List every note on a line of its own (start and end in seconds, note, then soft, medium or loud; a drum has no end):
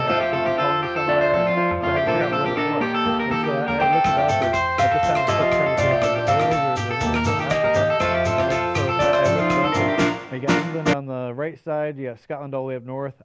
0.00 0.10 D#5 medium
0.06 0.41 F2 loud
0.06 0.23 F3 medium
0.06 0.23 A3 medium
0.06 0.24 C4 medium
0.06 0.24 F4 medium
0.06 0.55 F4 medium
0.06 0.20 A4 medium
0.11 0.58 C5 loud
0.21 0.32 G4 medium
0.31 0.45 F3 medium
0.31 0.46 A3 medium
0.31 0.44 C4 medium
0.31 0.43 F4 medium
0.31 0.45 A4 medium
0.44 1.21 F2 medium
0.44 0.61 A3 soft
0.44 0.60 C4 soft
0.44 0.60 F4 soft
0.44 0.57 G4 medium
0.58 1.04 F4 medium
0.58 0.82 A4 medium
0.58 1.08 C5 medium
0.83 0.95 G4 medium
0.96 1.19 A4 medium
1.06 1.22 F3 medium
1.06 1.23 A3 medium
1.06 1.23 C4 medium
1.06 1.54 F4 medium
1.06 1.23 F4 medium
1.06 1.57 D5 medium
1.21 1.32 C5 medium
1.31 1.45 F3 medium
1.31 1.65 F3 medium
1.31 1.44 C4 medium
1.31 1.43 F4 medium
1.31 1.45 A4 medium
1.31 muted steel-string acoustic guitar stroke medium
1.44 1.61 A3 soft
1.44 1.60 C4 medium
1.44 1.59 F4 medium
1.44 1.69 F4 medium
1.57 2.03 F4 medium
1.57 2.03 C5 medium
1.70 1.80 F2 medium
1.70 muted clean electric guitar stroke medium
1.81 1.93 F2 medium
1.81 1.97 F3 medium
1.81 1.97 A3 medium
1.81 1.98 C4 medium
1.81 1.95 F4 medium
1.81 1.98 F4 medium
1.96 2.07 G4 medium
2.05 2.39 A#1 loud
2.05 2.21 F3 medium
2.05 2.22 A#3 medium
2.05 2.22 D4 medium
2.05 2.22 F4 medium
2.05 2.53 F4 medium
2.05 2.20 A4 medium
2.05 2.58 C5 medium
2.21 2.32 G4 medium
2.29 2.43 F3 medium
2.29 2.44 A#3 medium
2.29 2.43 D4 medium
2.29 2.42 F4 medium
2.29 2.44 A4 medium
2.43 2.97 A#1 medium
2.43 2.60 A#3 soft
2.43 2.59 D4 soft
2.43 2.58 F4 soft
2.43 2.56 G4 medium
2.57 2.79 D4 medium
2.57 2.80 A4 medium
2.57 2.82 A#4 medium
2.80 3.75 A#3 medium
2.80 2.93 G4 medium
2.80 3.76 G4 medium
2.94 3.18 A4 medium
3.04 3.27 D#2 loud
3.04 3.20 D#3 soft
3.04 3.21 A#3 medium
3.04 3.22 D#4 medium
3.04 3.22 G4 medium
3.19 3.30 A#4 medium
3.30 3.43 D#3 medium
3.30 3.63 D#3 medium
3.30 3.43 A#3 medium
3.30 3.43 D#4 medium
3.30 3.42 G4 medium
3.30 3.43 A4 medium
3.43 3.59 A#3 soft
3.43 3.58 D#4 soft
3.43 3.58 G4 medium
3.43 3.67 G4 medium
3.68 3.78 D#2 medium
3.68 3.79 A#4 medium
3.78 3.94 D#3 medium
3.78 3.91 D#3 medium
3.78 3.95 A#3 medium
3.78 3.95 D#4 medium
3.78 3.92 G4 medium
3.78 3.96 G4 medium
3.78 4.75 C5 medium
3.78 4.75 G5 medium
3.93 4.04 A4 medium
4.04 4.37 F2 loud
4.04 4.19 F3 medium
4.04 4.20 A3 medium
4.04 4.20 C4 medium
4.04 4.21 F4 medium
4.04 4.17 A4 medium
4.04 kick medium
4.04 cross-stick medium
4.04 shekere medium
4.18 4.29 G4 medium
4.28 4.42 F3 medium
4.28 4.42 A3 medium
4.28 4.43 C4 medium
4.28 4.39 F4 medium
4.28 4.41 A4 medium
4.28 closed hi-hat soft
4.28 shekere medium
4.41 5.17 F2 medium
4.41 4.57 A3 soft
4.41 4.56 F4 medium
4.41 4.53 G4 medium
4.41 cross-stick medium
4.41 shekere soft
4.53 4.77 C5 medium
4.53 kick medium
4.53 shekere medium
4.78 4.91 G4 medium
4.78 5.25 A4 medium
4.78 5.29 F5 loud
4.78 cross-stick medium
4.78 closed hi-hat medium
4.78 shekere medium
4.91 5.15 A4 medium
5.02 5.18 F3 medium
5.02 5.18 A3 medium
5.02 5.19 C4 medium
5.02 5.19 F4 medium
5.02 kick medium
5.02 shekere medium
5.15 5.28 C5 medium
5.15 cross-stick medium
5.26 5.40 F3 soft
5.26 5.61 F3 medium
5.26 5.40 A3 medium
5.26 5.40 C4 medium
5.26 5.38 F4 medium
5.26 5.74 G4 medium
5.26 5.40 A4 medium
5.26 5.78 D#5 medium
5.26 closed hi-hat soft
5.26 shekere loud
5.39 5.56 A3 soft
5.39 5.55 C4 soft
5.39 5.55 F4 medium
5.39 5.65 F4 medium
5.39 shekere soft
5.52 kick medium
5.52 cross-stick medium
5.52 shekere medium
5.66 5.76 F2 medium
5.66 5.77 A4 medium
5.76 5.89 C2 medium
5.76 5.92 F3 medium
5.76 5.93 A3 medium
5.76 5.93 C4 medium
5.76 6.24 F4 medium
5.76 5.90 F4 medium
5.76 5.93 F4 medium
5.76 6.24 D5 medium
5.76 closed hi-hat soft
5.76 shekere medium
5.91 6.02 G4 medium
6.00 6.35 A#1 loud
6.00 6.17 F3 medium
6.00 6.18 D4 medium
6.00 6.18 F4 medium
6.00 6.15 A4 medium
6.00 muted steel-string acoustic guitar stroke medium
6.00 kick medium
6.00 cross-stick medium
6.00 shekere medium
6.16 6.27 G4 medium
6.25 6.39 F3 medium
6.25 6.40 A#3 medium
6.25 6.39 D4 medium
6.25 6.37 F4 medium
6.25 6.74 A4 medium
6.25 6.40 A4 medium
6.25 6.74 F5 medium
6.25 closed hi-hat soft
6.25 shekere loud
6.38 6.93 A#1 medium
6.38 6.55 A#3 soft
6.38 6.55 D4 soft
6.38 6.54 F4 soft
6.38 6.52 G4 medium
6.38 cross-stick medium
6.38 shekere soft
6.51 6.76 A4 medium
6.51 kick medium
6.51 shekere medium
6.76 6.89 G4 medium
6.76 closed hi-hat soft
6.76 shekere medium
6.91 7.14 A4 medium
7.00 7.23 D#2 loud
7.00 7.16 D#3 medium
7.00 7.17 A#3 medium
7.00 7.18 G4 medium
7.00 muted steel-string acoustic guitar stroke medium
7.00 kick medium
7.00 shekere medium
7.14 7.26 A#4 medium
7.14 cross-stick medium
7.25 7.39 D#3 medium
7.25 7.59 D#3 medium
7.25 7.39 A#3 medium
7.25 7.40 D#4 medium
7.25 7.39 A4 medium
7.25 closed hi-hat soft
7.25 shekere loud
7.38 7.55 A#3 soft
7.38 7.54 D#4 soft
7.38 7.54 G4 medium
7.38 7.63 G4 medium
7.38 shekere soft
7.50 7.97 G4 medium
7.50 7.97 D#5 loud
7.50 kick medium
7.50 cross-stick medium
7.50 shekere medium
7.64 7.74 D#2 medium
7.64 7.75 A#4 medium
7.74 7.87 D#3 medium
7.74 7.91 D#3 medium
7.74 7.92 A#3 medium
7.74 7.88 G4 medium
7.74 closed hi-hat soft
7.74 shekere medium
7.79 7.93 D#4 medium
7.79 7.93 G4 medium
7.90 8.00 A4 medium
8.00 8.33 F2 loud
8.00 8.16 A3 medium
8.00 8.17 C4 medium
8.00 8.47 F4 medium
8.00 8.17 F4 medium
8.00 8.13 A4 medium
8.00 8.46 C5 loud
8.00 kick medium
8.00 cross-stick medium
8.00 shekere medium
8.14 8.25 G4 medium
8.25 8.39 A3 medium
8.25 8.40 C4 medium
8.25 8.38 A4 medium
8.25 closed hi-hat soft
8.25 shekere medium
8.29 8.38 F4 medium
8.38 9.13 F2 medium
8.38 8.53 F4 soft
8.38 8.50 G4 medium
8.38 cross-stick medium
8.42 8.55 C4 soft
8.49 8.97 F4 medium
8.49 8.75 A4 medium
8.49 8.99 C5 loud
8.49 kick medium
8.49 shekere medium
8.75 8.87 G4 medium
8.75 cross-stick medium
8.75 closed hi-hat soft
8.75 shekere medium
8.89 9.12 A4 medium
8.99 9.15 A3 medium
8.99 9.16 C4 medium
8.99 9.36 F4 medium
8.99 9.17 F4 medium
8.99 9.34 D5 loud
8.99 kick medium
8.99 shekere medium
9.13 9.24 C5 medium
9.13 cross-stick medium
9.24 9.57 F3 medium
9.24 9.37 A3 medium
9.24 9.38 C4 medium
9.24 9.36 F4 medium
9.24 9.37 A4 medium
9.24 closed hi-hat soft
9.24 shekere loud
9.36 9.73 D#4 medium
9.36 9.52 F4 soft
9.36 9.62 F4 medium
9.36 9.72 C5 medium
9.36 shekere soft
9.40 9.53 C4 soft
9.50 kick medium
9.50 cross-stick medium
9.50 shekere medium
9.62 9.72 F2 medium
9.62 9.74 A4 medium
9.72 9.85 F3 medium
9.72 9.89 A3 medium
9.72 9.90 C4 medium
9.72 9.97 D4 medium
9.72 9.87 F4 medium
9.72 9.90 F4 medium
9.72 9.97 A#4 medium
9.72 closed hi-hat medium
9.72 shekere medium
9.88 9.99 G4 medium
9.98 10.09 A#1 loud
9.98 10.06 A#3 medium
9.98 10.06 D4 medium
9.98 10.08 D4 medium
9.98 10.06 F4 medium
9.98 10.07 F4 medium
9.98 10.08 F4 medium
9.98 10.07 A#4 medium
9.98 10.08 A#4 medium
9.98 kick medium
9.98 snare medium
9.98 shekere loud
10.47 10.58 A#1 medium
10.47 10.56 A#3 medium
10.47 10.56 D4 medium
10.47 10.57 D4 medium
10.47 10.56 F4 medium
10.47 10.57 F4 loud
10.47 10.57 F4 medium
10.47 10.57 A#4 loud
10.47 10.57 A#4 medium
10.47 kick medium
10.47 snare medium
10.47 shekere medium
10.86 10.94 A#1 medium
10.86 10.93 A#3 medium
10.86 10.93 D4 medium
10.86 10.94 D4 medium
10.86 10.94 F4 medium
10.86 10.94 A#4 medium
10.86 kick medium
10.86 snare medium
10.86 shekere medium